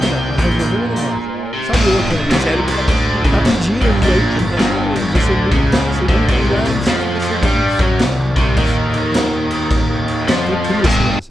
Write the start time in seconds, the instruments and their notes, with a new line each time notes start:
Already playing: lead electric guitar G5
0.01 picked electric bass C2, overdriven electric guitar C3, snare, closed hi-hat
0.38 picked electric bass A#1, overdriven electric guitar A#2, kick, closed hi-hat
0.59 closed hi-hat
0.96 closed hi-hat
1.53 overdriven electric guitar C3
1.73 picked electric bass G1, overdriven electric guitar G2, kick, crash
2.10 picked electric bass G1, overdriven electric guitar G2, crash
2.30 picked electric bass C2, overdriven electric guitar C3, snare, crash
2.68 crash
2.88 picked electric bass D2, overdriven electric guitar D3, kick, crash
3.24 picked electric bass C#2, overdriven electric guitar C#3, kick, crash
3.45 picked electric bass G1, overdriven electric guitar G2, snare, crash
3.82 picked electric bass G1, overdriven electric guitar G2, kick, crash
4.02 picked electric bass A#1, overdriven electric guitar A#2, kick, crash
4.39 picked electric bass G1, overdriven electric guitar G2, crash
4.58 picked electric bass G1, overdriven electric guitar G2, snare, crash
4.96 picked electric bass G1, overdriven electric guitar G2, crash
5.15 picked electric bass D2, overdriven electric guitar D3, kick, crash
5.52 picked electric bass C#2, overdriven electric guitar C#3, kick, crash
5.72 snare, crash
6.08 picked electric bass D2, overdriven electric guitar D3, kick, crash
6.29 picked electric bass C2, overdriven electric guitar C3, kick, crash
6.65 picked electric bass C2, overdriven electric guitar C3, crash
6.86 picked electric bass F2, overdriven electric guitar F3, snare, crash
7.22 crash
7.43 picked electric bass G2, overdriven electric guitar G3, kick, crash
7.79 picked electric bass F#2, overdriven electric guitar F#3, kick, crash
7.99 picked electric bass C2, overdriven electric guitar C3, snare, crash
8.36 picked electric bass C2, overdriven electric guitar C3, kick, crash
8.57 picked electric bass D#2, overdriven electric guitar D#3, kick, crash
8.94 crash
9.14 snare, crash
9.51 crash
9.71 kick, crash
10.08 crash
10.28 picked electric bass F2, overdriven electric guitar F3, snare, crash
10.64 crash
10.84 picked electric bass G1, overdriven electric guitar G2, kick, crash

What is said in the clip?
não vai. Vai resolver, mas não vai. Resolve. Sabe outra E o cérebro tá pedindo, Tá né? pedindo e Tá aí pedindo pra resolver. e você nunca, você Não nunca resolve, dá e não. você fica sempre aquele, mas vai, não vai, vai, não vai. E- então cria esse lance.